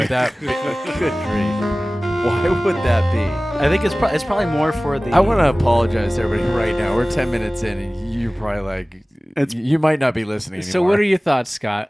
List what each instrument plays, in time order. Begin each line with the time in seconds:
0.47 tenor saxophone C4
0.87 tenor saxophone D4
0.94 upright bass F2, grand piano F3 A#3 D#4 G#4
1.02 tenor saxophone D#4
1.25 tenor saxophone C4
1.32 upright bass G#2
1.58 grand piano F3 A#3 D#4 F4, tenor saxophone G#3
1.70 upright bass G2
2.02 tenor saxophone F4
2.09 upright bass F2
2.34 grand piano F3 A#3 D#4 G#4
2.48 upright bass G2
2.72 grand piano G3 C4 F4 A#4
2.77 tenor saxophone C4
2.85 upright bass F2
3.15 tenor saxophone D4
3.23 upright bass A#1
3.28 tenor saxophone D#4
3.52 tenor saxophone D4
3.62 upright bass D2
3.85 grand piano G#3 D4 G4 C5
3.91 tenor saxophone C4
4.00 upright bass C2
4.26 tenor saxophone A#3, muted upright bass stroke
4.38 upright bass A#1
4.63 muted upright bass stroke
4.74 upright bass G#1
5.00 grand piano G#3 D4 G4 C5
5.13 upright bass G1
5.39 grand piano F2
5.45 grand piano F3
5.51 upright bass F1, tenor saxophone F3, grand piano G#3
5.58 grand piano D#4
5.64 grand piano G3
5.90 grand piano A#4
5.98 grand piano D5
6.06 grand piano F5
6.15 grand piano G#5
6.25 grand piano C6
6.36 grand piano D#6
6.47 grand piano G6
6.60 grand piano A#6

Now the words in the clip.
would that be? Good grief! Why would that be? I think it's pro- it's probably more for the. I want to apologize to everybody right now. We're ten minutes in, and you're probably like, It's- you might not be listening. So what are your thoughts, Scott?